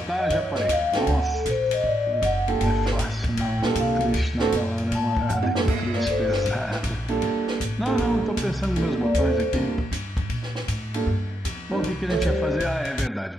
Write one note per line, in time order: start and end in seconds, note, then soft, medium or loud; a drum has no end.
0.00 0.29 F2 medium
0.18 0.30 D#5 medium
0.30 0.67 G2 medium
0.30 0.56 C#5 medium
0.30 kick soft
0.30 ride medium
0.55 0.69 D#5 medium
0.55 snare medium
0.68 1.06 D#2 medium
0.68 0.95 F5 medium
0.68 kick soft
0.68 hi-hat pedal medium
0.68 ride medium
0.93 1.06 A3 medium
0.93 1.06 C4 medium
0.93 1.06 D4 medium
0.93 1.07 F#4 medium
0.93 1.07 A4 medium
0.93 snare medium
0.93 ride medium
1.07 1.44 D2 medium
1.07 1.33 F#5 medium
1.07 kick soft
1.07 ride medium
1.33 1.46 A4 medium
1.45 1.83 A#1 medium
1.45 kick soft
1.45 hi-hat pedal medium
1.45 ride medium
1.50 1.72 C5 loud
1.71 1.85 D#5 medium
1.71 ride medium
1.84 2.21 A1 medium
1.84 2.10 D5 medium
1.84 kick soft
2.11 2.23 D#5 loud
2.22 2.60 F#1 loud
2.22 2.48 F#5 medium
2.22 kick soft
2.22 hi-hat pedal medium
2.22 ride medium
2.47 2.96 G3 medium
2.47 2.97 A#3 medium
2.47 2.97 D4 medium
2.47 2.97 F4 medium
2.47 2.97 A4 medium
2.47 2.61 G5 medium
2.47 ride soft
2.60 2.98 G1 medium
2.60 2.78 A5 loud
2.60 kick soft
2.60 ride medium
2.86 snare medium
2.99 3.36 A1 medium
2.99 kick soft
2.99 hi-hat pedal medium
2.99 ride medium
3.24 kick medium
3.24 ride soft
3.37 3.61 A#1 medium
3.37 3.75 G5 medium
3.37 kick soft
3.37 ride medium
3.63 4.12 G3 medium
3.63 4.12 A#3 medium
3.63 4.12 D4 medium
3.63 4.12 F4 medium
3.63 4.12 A4 medium
3.63 muted upright bass stroke soft
3.63 snare medium
3.75 4.13 C2 loud
3.75 kick soft
3.75 hi-hat pedal medium
3.75 ride medium
3.80 4.03 F5 medium
4.01 ride soft
4.14 4.52 D2 medium
4.14 kick soft
4.14 ride medium
4.40 4.52 A3 medium
4.40 4.52 C4 medium
4.40 4.52 D4 medium
4.40 4.52 F#4 medium
4.40 4.52 A4 loud
4.40 snare medium
4.52 4.90 F#2 medium
4.52 kick soft
4.52 hi-hat pedal medium
4.52 ride medium
4.78 ride soft
4.91 5.29 A2 medium
4.91 5.29 A5 loud
4.91 kick soft
4.91 ride medium
5.17 kick medium
5.29 5.67 F#2 loud
5.29 5.47 F#5 medium
5.29 hi-hat pedal medium
5.43 high tom medium
5.55 5.68 G3 medium
5.55 5.68 A#3 medium
5.55 5.68 D4 medium
5.55 5.68 F4 medium
5.55 5.68 A4 medium
5.55 snare medium
5.68 6.05 G2 medium
5.68 kick medium
5.68 crash medium
5.93 6.06 A#3 medium
5.93 6.07 D5 medium
5.93 snare soft
6.06 6.44 G1 medium
6.06 6.43 A3 medium
6.06 6.44 C5 medium
6.06 kick soft
6.06 hi-hat pedal medium
6.06 ride medium
6.32 snare soft
6.45 6.83 A1 medium
6.45 kick soft
6.45 ride medium
6.71 snare soft
6.83 7.21 A#1 loud
6.83 kick soft
6.83 hi-hat pedal medium
6.83 ride medium
7.08 7.58 G3 medium
7.08 7.58 A#3 medium
7.08 7.58 D4 medium
7.08 7.58 F4 medium
7.08 7.58 A4 medium
7.08 ride soft
7.22 7.59 G1 medium
7.22 kick soft
7.22 ride medium
7.48 snare medium
7.60 7.98 A1 medium
7.60 kick soft
7.60 hi-hat pedal medium
7.60 ride medium
7.86 8.35 G3 medium
7.86 8.35 A#3 medium
7.86 8.35 D4 medium
7.86 8.35 F4 medium
7.86 8.35 A4 medium
7.86 ride soft
7.98 8.22 A#1 medium
7.98 kick soft
7.98 ride medium
8.24 muted upright bass stroke soft
8.37 8.75 C2 loud
8.37 kick soft
8.37 hi-hat pedal medium
8.37 ride medium
8.63 ride soft
8.76 9.13 D2 medium
8.76 8.99 G3 medium
8.76 8.99 A#3 soft
8.76 8.99 D4 medium
8.76 8.99 F4 medium
8.76 8.99 A4 medium
8.76 kick soft
8.76 ride medium
9.01 9.14 A#3 medium
9.01 9.15 D5 loud
9.14 9.52 D#2 medium
9.14 9.51 A3 medium
9.14 9.51 C5 medium
9.14 kick soft
9.14 hi-hat pedal medium
9.14 ride medium
9.40 ride soft
9.53 9.65 F2 medium
9.53 9.76 G3 medium
9.53 9.76 A#3 medium
9.53 9.76 D4 medium
9.53 9.76 F4 medium
9.53 9.76 A#4 medium
9.53 kick soft
9.53 ride medium
9.65 9.77 D2 medium
9.78 9.90 A#1 medium
9.78 kick soft
9.91 10.29 G2 medium
9.91 kick soft
9.91 hi-hat pedal medium
9.91 ride medium
10.17 kick medium
10.17 ride soft
10.29 10.67 A#2 medium
10.29 kick soft
10.29 ride medium
10.43 snare soft
10.55 snare soft
10.68 11.05 A2 medium
10.68 kick soft
10.68 hi-hat pedal medium
10.68 ride medium
10.94 11.06 G3 medium
10.94 11.06 A#3 medium
10.94 11.06 D4 medium
10.94 11.06 F4 medium
10.94 11.06 A4 medium
10.94 ride medium
11.06 11.44 G2 medium
11.06 kick soft
11.45 11.82 F2 medium
11.45 kick soft
11.45 hi-hat pedal medium
11.45 ride medium
11.71 11.82 G3 medium
11.71 11.82 C4 medium
11.71 11.82 D4 medium
11.71 11.83 D#4 medium
11.71 11.83 A#4 medium
11.83 12.20 C2 medium
11.83 kick soft
11.83 ride medium
12.09 12.21 A3 medium
12.09 12.22 C#5 medium
12.09 snare soft
12.22 12.59 D2 medium
12.22 12.58 G3 medium
12.22 12.58 C5 medium
12.22 kick soft
12.22 hi-hat pedal medium
12.22 ride medium
12.60 12.83 C2 medium
12.60 kick soft
12.60 ride medium
12.85 muted upright bass stroke soft
12.85 ride soft
12.98 13.07 A#1 loud
12.98 kick soft
12.98 hi-hat pedal medium
12.98 ride medium